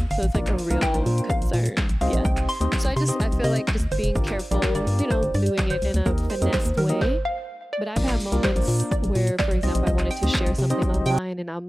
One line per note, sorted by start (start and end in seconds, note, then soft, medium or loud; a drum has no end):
0.11 0.18 G1 loud
0.11 0.78 F5 loud
0.11 open hi-hat medium
0.11 shaker soft
0.23 0.30 A1 loud
0.23 closed hi-hat medium
0.23 shaker medium
0.34 0.57 A#1 loud
0.34 0.54 A#3 medium
0.34 0.55 D4 medium
0.34 0.55 F4 medium
0.34 0.55 A#4 medium
0.34 0.55 D5 medium
0.34 kick loud
0.34 shaker medium
0.47 clap medium
0.47 closed hi-hat medium
0.47 shaker medium
0.58 open hi-hat medium
0.58 shaker medium
0.70 0.78 C2 medium
0.70 0.84 A#3 medium
0.70 0.84 D4 medium
0.70 0.84 F4 medium
0.70 0.84 A#4 medium
0.70 0.84 F5 medium
0.70 closed hi-hat medium
0.70 shaker medium
0.82 1.31 G5 loud
0.82 kick loud
0.82 snare medium
0.82 clap loud
0.82 shaker medium
0.94 1.02 A#1 loud
0.94 1.47 A#3 medium
0.94 1.47 D4 medium
0.94 1.47 F4 medium
0.94 1.48 A#4 medium
0.94 1.48 C5 medium
0.94 closed hi-hat medium
0.94 shaker medium
1.06 1.21 A#2 loud
1.06 open hi-hat medium
1.06 shaker medium
1.18 closed hi-hat medium
1.18 shaker medium
1.30 2.00 F5 loud
1.30 kick loud
1.30 shaker medium
1.42 1.49 A#1 medium
1.42 closed hi-hat soft
1.42 shaker soft
1.53 1.69 A#2 loud
1.53 open hi-hat medium
1.53 shaker medium
1.66 closed hi-hat medium
1.66 shaker medium
1.77 kick loud
1.77 snare loud
1.77 clap loud
1.77 shaker medium
1.89 1.97 A#1 loud
1.89 closed hi-hat medium
1.89 shaker medium
2.01 2.09 C2 loud
2.01 2.49 C4 medium
2.01 2.49 D#4 medium
2.01 2.49 G4 medium
2.01 2.49 C5 medium
2.01 2.49 D#5 medium
2.01 2.26 F5 loud
2.01 open hi-hat medium
2.01 shaker medium
2.13 2.21 A#1 loud
2.13 closed hi-hat medium
2.13 shaker medium
2.25 2.48 C2 loud
2.25 2.50 G5 loud
2.25 kick loud
2.25 shaker medium
2.37 clap medium
2.37 closed hi-hat medium
2.37 shaker medium
2.49 2.93 C6 loud
2.49 open hi-hat medium
2.49 shaker soft
2.60 2.68 D2 medium
2.60 2.87 C4 medium
2.60 2.87 D#4 medium
2.60 2.87 G4 medium
2.60 2.88 C5 medium
2.60 2.88 D#5 medium
2.60 closed hi-hat medium
2.60 shaker medium
2.72 kick loud
2.72 snare medium
2.72 clap loud
2.72 shaker medium
2.84 2.92 C2 medium
2.84 closed hi-hat medium
2.84 shaker medium
2.96 3.11 C3 loud
2.96 3.41 C6 loud
2.96 open hi-hat medium
2.96 shaker medium
3.08 3.62 C4 medium
3.08 3.62 D#4 medium
3.08 3.62 G4 medium
3.08 3.62 C5 medium
3.08 3.62 D#5 medium
3.08 closed hi-hat medium
3.08 shaker medium
3.20 kick loud
3.20 shaker medium
3.32 3.40 C2 medium
3.32 closed hi-hat medium
3.32 shaker medium
3.44 3.59 C3 loud
3.44 3.93 D#5 loud
3.44 open hi-hat medium
3.44 shaker medium
3.56 closed hi-hat medium
3.56 shaker medium
3.68 kick loud
3.68 snare loud
3.68 clap loud
3.68 shaker medium
3.80 3.87 D2 medium
3.80 closed hi-hat medium
3.80 shaker medium
3.92 3.99 G1 medium
3.92 4.65 C5 loud
3.92 open hi-hat medium
3.92 shaker soft
4.04 4.11 F1 loud
4.04 closed hi-hat medium
4.04 shaker medium
4.15 4.38 G1 loud
4.15 4.35 D4 medium
4.15 4.35 F4 medium
4.15 4.36 G4 medium
4.15 4.36 A#4 medium
4.15 4.36 D5 medium
4.15 kick loud
4.15 shaker medium
4.27 clap medium
4.27 closed hi-hat medium
4.27 shaker medium
4.39 open hi-hat medium
4.39 shaker medium
4.51 4.59 A#1 medium
4.51 4.64 D4 medium
4.51 4.65 F4 medium
4.51 4.65 G4 medium
4.51 4.65 A#4 medium
4.51 4.65 D5 medium
4.51 closed hi-hat medium
4.51 shaker medium
4.63 4.76 A#4 loud
4.63 kick loud
4.63 snare medium
4.63 clap loud
4.63 shaker medium
4.75 4.83 G1 loud
4.75 5.28 D4 medium
4.75 5.28 F4 medium
4.75 5.28 G4 medium
4.75 5.28 A#4 medium
4.75 5.12 D5 loud
4.75 5.28 D5 medium
4.75 closed hi-hat medium
4.75 shaker medium
4.87 5.02 G2 loud
4.87 open hi-hat medium
4.87 shaker medium
4.99 closed hi-hat medium
4.99 shaker medium
5.11 5.33 C5 loud
5.11 kick loud
5.11 shaker medium
5.23 5.30 G1 medium
5.23 closed hi-hat soft
5.23 shaker soft
5.34 5.50 G2 loud
5.34 5.68 D5 loud
5.34 open hi-hat medium
5.34 shaker medium
5.46 closed hi-hat medium
5.46 shaker medium
5.58 kick loud
5.58 snare medium
5.58 clap loud
5.58 shaker medium
5.70 5.78 G1 loud
5.70 6.07 C5 loud
5.70 closed hi-hat medium
5.70 shaker medium
5.82 5.90 C2 medium
5.82 open hi-hat medium
5.82 shaker medium
5.94 6.02 D2 loud
5.94 closed hi-hat medium
5.94 shaker medium
6.06 6.29 D#2 loud
6.06 6.26 A#3 medium
6.06 6.26 D#4 medium
6.06 6.26 G4 medium
6.06 6.26 A#4 medium
6.06 6.31 A#4 medium
6.06 6.26 D#5 medium
6.06 kick loud
6.06 shaker medium
6.18 closed hi-hat medium
6.18 shaker medium
6.30 6.52 C5 medium
6.30 open hi-hat medium
6.30 shaker medium
6.42 6.49 F2 medium
6.42 6.68 A#3 medium
6.42 6.68 D#4 medium
6.42 6.68 G4 medium
6.42 6.68 A#4 medium
6.42 6.69 D#5 medium
6.42 closed hi-hat medium
6.42 shaker medium
6.53 6.78 C5 medium
6.53 kick loud
6.53 snare medium
6.53 clap loud
6.53 shaker medium
6.65 6.73 D#2 loud
6.65 closed hi-hat medium
6.65 shaker medium
6.77 6.92 D#3 loud
6.77 7.02 A#4 medium
6.77 open hi-hat medium
6.77 shaker medium
6.89 7.01 A#3 medium
6.89 7.01 D#4 medium
6.89 7.01 G4 medium
6.89 7.01 A#4 medium
6.89 7.01 D#5 medium
6.89 closed hi-hat medium
6.89 shaker medium
7.01 7.46 C5 medium
7.01 kick loud
7.01 snare medium
7.25 7.69 F5 loud
7.73 8.46 D5 loud
7.96 8.19 A#1 loud
7.96 8.16 A#3 medium
7.96 8.16 D4 medium
7.96 8.16 F4 medium
7.96 8.17 A#4 medium
7.96 8.17 D5 medium
7.96 kick loud
7.96 crash loud
7.96 shaker medium
8.08 clap medium
8.08 closed hi-hat medium
8.08 shaker medium
8.20 open hi-hat medium
8.20 shaker medium
8.32 8.40 C2 medium
8.32 8.45 A#3 medium
8.32 8.45 D4 medium
8.32 8.46 F4 medium
8.32 8.46 A#4 medium
8.32 8.46 D5 medium
8.32 closed hi-hat medium
8.32 shaker medium
8.44 8.93 C5 loud
8.44 kick loud
8.44 snare loud
8.44 clap loud
8.44 shaker medium
8.56 8.64 A#1 loud
8.56 9.09 A#3 medium
8.56 9.09 D4 medium
8.56 9.09 F4 medium
8.56 9.09 A#4 medium
8.56 9.09 D5 medium
8.56 closed hi-hat medium
8.56 shaker medium
8.68 8.83 A#2 loud
8.68 open hi-hat medium
8.68 shaker medium
8.80 closed hi-hat medium
8.80 shaker medium
8.91 9.38 D5 loud
8.91 kick loud
8.91 shaker medium
9.04 9.11 A#1 loud
9.04 closed hi-hat soft
9.04 shaker soft
9.15 9.31 A#2 loud
9.15 open hi-hat medium
9.15 shaker medium
9.27 closed hi-hat medium
9.27 shaker medium
9.39 9.64 D5 loud
9.39 kick loud
9.39 snare loud
9.39 clap loud
9.39 shaker medium
9.51 9.59 A#1 medium
9.51 closed hi-hat medium
9.51 shaker medium
9.63 9.71 C2 loud
9.63 10.11 C4 medium
9.63 10.11 D#4 medium
9.63 10.11 G4 medium
9.63 10.11 C5 medium
9.63 9.86 D#5 medium
9.63 10.11 D#5 medium
9.63 open hi-hat medium
9.63 shaker medium
9.75 9.83 A#1 loud
9.75 closed hi-hat medium
9.75 shaker medium
9.87 10.10 C2 loud
9.87 10.11 D#5 loud
9.87 kick loud
9.87 shaker medium
9.99 clap medium
9.99 closed hi-hat medium
9.99 shaker medium
10.11 11.05 G5 loud
10.11 open hi-hat medium
10.11 shaker medium
10.23 10.30 D2 medium
10.23 10.49 C4 medium
10.23 10.49 D#4 medium
10.23 10.49 G4 medium
10.23 10.49 C5 medium
10.23 10.50 D#5 medium
10.23 closed hi-hat medium
10.23 shaker medium
10.34 kick loud
10.34 snare medium
10.34 clap loud
10.34 shaker medium
10.46 10.54 C2 medium
10.46 closed hi-hat medium
10.46 shaker medium
10.58 10.74 C3 loud
10.58 open hi-hat medium
10.58 shaker medium
10.70 11.19 C4 loud
10.70 11.19 D#4 medium
10.70 11.19 G4 medium
10.70 11.19 C5 medium
10.70 11.19 D#5 loud
10.70 closed hi-hat medium
10.70 shaker medium
10.82 kick loud
10.82 shaker medium
10.94 11.02 C2 medium
10.94 closed hi-hat medium
10.94 shaker soft
11.06 11.19 C3 loud
11.06 11.19 G5 loud
11.06 open hi-hat medium
11.06 shaker medium